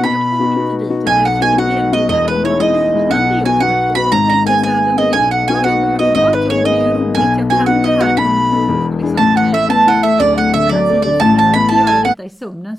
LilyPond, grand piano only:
\new Staff \with { instrumentName = "Grand piano" } { \time 6/8 \key b \major \tempo 4. = 118 b,4 <b dis' fis'>8 <b dis' fis'>4 <b dis' fis'>8 | <b,, b,>4 <b dis' fis'>8 <b dis' fis'>4 <b dis' fis'>8 | <e,, e,>4 <gis dis' e'>8 <gis dis' e'>4 <gis dis' e'>8 | <b,, b,>4 <b dis' fis'>8 <b dis' fis'>4 <b dis' fis'>8 |
<gis,, gis,>4 <ais b gis'>8 <ais b gis'>4 <ais b gis'>8 | <b,, b,>4 <b dis' fis'>8 <b dis' fis'>4 <b dis' fis'>8 | <gis,, gis,>4 <ais b gis'>8 <ais b gis'>4 <ais b gis'>8 | <b,, b,>4 <b dis' fis'>8 <b dis' fis'>4 <b dis' fis'>8 |
<b,, b,>4 <b dis' a'>8 <e,, e,>4 <d' e' gis'>8 | \key d \lydian <a,, a,>8 e8 a8 b8 e'8 a8 | <d,, d,>8 a,8 d8 fis8 a8 d8 | <a,, a,>8 e8 b8 e'8 a'8 b8 | }